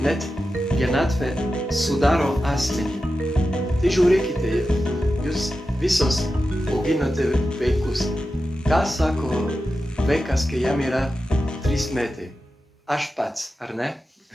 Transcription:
Already playing: fingered electric bass D#2
0.04 upright piano A#3 D#4 G4, marimba D#4, bombo rim, high conga, short guiro
0.21 bombo rim, short guiro
0.37 fingered electric bass G2, bombo rim, long guiro
0.55 marimba A#4, high conga
0.70 fingered electric bass A#1, upright piano A#3 D#4 G4, bombo low, bombo rim, high conga, low conga, short guiro
0.87 upright piano A#3 D#4 G4, marimba B4, bombo rim, short guiro
1.04 fingered electric bass B1, bombo low, bombo rim, long guiro
1.19 upright piano B3 D#4 F#4
1.37 upright piano B3 D#4 F#4, marimba G#4, bombo rim, high conga, short guiro
1.53 marimba B4, bombo rim, short guiro
1.69 fingered electric bass D#2, marimba A#4, bombo rim, long guiro
1.87 marimba G#4, high conga
2.02 fingered electric bass F#2, upright piano B3 D#4 F#4, marimba F#4, bombo low, bombo rim, high conga, short guiro
2.19 upright piano B3 D#4 F#4, marimba G#4, bombo rim, short guiro
2.36 fingered electric bass B1, bombo low, bombo rim, long guiro
2.52 upright piano B3 D#4 F#4, marimba D#4
2.69 upright piano B3 D#4 G#4, marimba D#4, bombo rim, high conga, short guiro
2.86 bombo rim, short guiro
3.03 fingered electric bass D#2, marimba D#4, bombo rim, long guiro
3.20 marimba A#4
3.36 fingered electric bass F#2, upright piano B3 D#4 F#4, bombo low, bombo rim, high conga, low conga, short guiro
3.53 upright piano B3 D#4 F#4, marimba B4, bombo rim, short guiro
3.69 fingered electric bass G#1, bombo low, bombo rim, long guiro
3.86 upright piano B3 D#4 G#4
4.01 upright piano B3 D#4 G#4, marimba G#4, bombo rim, high conga, short guiro
4.18 marimba B4, bombo rim, short guiro
4.35 fingered electric bass B1, marimba A#4, bombo rim, long guiro
4.52 marimba G#4
4.69 fingered electric bass D#2, upright piano B3 D#4 G#4, marimba G#4, bombo low, bombo rim, high conga, short guiro
4.85 upright piano B3 D#4 G#4, marimba F#4, bombo rim, short guiro
5.02 fingered electric bass G#1, marimba G#4, bombo low, bombo rim, long guiro
5.18 upright piano B3 D#4 G#4
5.35 upright piano B3 D#4 G#4, bombo rim, high conga, short guiro
5.51 bombo rim, short guiro
5.68 fingered electric bass B1, bombo rim, long guiro
6.01 fingered electric bass A#1, upright piano B3 D#4 G#4 B5, bombo low, bombo rim, high conga, low conga, short guiro
6.18 fingered electric bass G#1, upright piano B3 D#4 G#4, bombo rim, short guiro
6.34 fingered electric bass G#1, marimba D#4, bombo low, long guiro
6.51 marimba F#4, high conga
6.67 upright piano B3 D#4 G#4, marimba G#4, bombo rim, high conga, short guiro
6.84 marimba B4, short guiro
7.01 fingered electric bass D#2, long guiro
7.17 marimba G#4
7.34 fingered electric bass D#2, upright piano B3 D#4 G#4, bombo low, bombo rim, high conga, short guiro
7.51 short guiro
7.67 fingered electric bass G#1, marimba G#4, bombo low, long guiro
7.84 marimba F#4
7.99 upright piano B3 D#4 G#4, marimba G#4, bombo rim, high conga, short guiro
8.17 short guiro
8.33 fingered electric bass D#2, long guiro
8.65 fingered electric bass D#2, upright piano B3 D#4 G#4, bombo low, bombo rim, high conga, low conga, short guiro
8.83 short guiro
8.99 fingered electric bass D#2, marimba D#4, bombo low, long guiro
9.15 marimba G4
9.31 upright piano A#3 D#4 G4, marimba G#4, bombo rim, high conga, short guiro
9.48 marimba G4, short guiro
9.65 fingered electric bass A#1, long guiro
9.97 fingered electric bass A#1, upright piano A#3 D#4 G4, bombo low, bombo rim, high conga, short guiro
10.15 bombo rim, short guiro
10.32 fingered electric bass D#2, bombo low, long guiro
10.64 upright piano A#3 D#4 G4, bombo rim, high conga, short guiro
10.81 short guiro
10.98 fingered electric bass A#1, long guiro
11.30 fingered electric bass A#1, upright piano A#3 D#4 G4, bombo low, bombo rim, high conga, low conga, short guiro
11.48 bombo rim, short guiro
11.64 fingered electric bass G#1, upright piano C4 D#4 G#4, marimba G#4, bombo low, low conga, long guiro

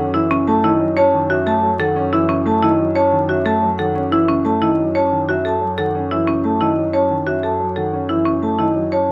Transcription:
Already playing: double bass F#2, grand piano C#4
0.14 grand piano E3, marimba E4, vibraphone E5
0.30 grand piano C#3, marimba C#4
0.47 grand piano A3, vibraphone A5
0.63 grand piano D#3, marimba E4, vibraphone D#5
0.80 grand piano F#3
0.96 grand piano C#4, marimba C#5, vibraphone A5
1.13 grand piano D#3
1.29 grand piano C#4, marimba F#4, vibraphone E5
1.46 grand piano A3, marimba A4, vibraphone A5
1.62 grand piano F#3
1.79 grand piano D#3, marimba A4, vibraphone F#5
1.96 grand piano C#4
2.12 grand piano E3, marimba E4, vibraphone E5
2.29 grand piano C#3, marimba C#4
2.46 grand piano A3, vibraphone A5
2.62 grand piano D#3, marimba E4, vibraphone D#5
2.79 grand piano F#3
2.95 grand piano C#4, marimba C#5, vibraphone A5
3.12 grand piano D#3
3.28 grand piano C#4, marimba F#4, vibraphone E5
3.45 grand piano A3, marimba A4, vibraphone A5
3.62 grand piano F#3
3.78 grand piano D#3, marimba A4, vibraphone F#5
3.95 grand piano C#4
4.11 grand piano E3, marimba E4, vibraphone E5
4.28 grand piano C#3, marimba C#4
4.45 grand piano A3, vibraphone A5
4.62 grand piano D#3, marimba E4, vibraphone D#5
4.78 grand piano F#3
4.95 grand piano C#4, marimba C#5, vibraphone A5
5.11 grand piano D#3
5.28 grand piano C#4, marimba F#4, vibraphone E5
5.45 marimba A4, vibraphone A5
5.61 grand piano F#3
5.78 grand piano D#3, marimba A4, vibraphone F#5
5.95 grand piano C#4
6.11 grand piano E3, marimba E4, vibraphone E5
6.27 grand piano C#3, marimba C#4
6.44 grand piano A3, vibraphone A5
6.60 grand piano D#3, marimba E4, vibraphone D#5
6.77 grand piano F#3
6.93 grand piano C#4, marimba C#5, vibraphone A5
7.10 grand piano D#3
7.27 grand piano C#4, marimba F#4, vibraphone E5
7.43 marimba A4, vibraphone A5
7.59 grand piano F#3
7.76 grand piano D#3, marimba A4, vibraphone F#5
7.93 grand piano C#4
8.09 grand piano E3, marimba E4, vibraphone E5
8.25 grand piano C#3, marimba C#4
8.42 grand piano A3, vibraphone A5
8.59 grand piano D#3, marimba E4, vibraphone D#5
8.76 grand piano F#3
8.92 grand piano C#4, marimba C#5, vibraphone A5

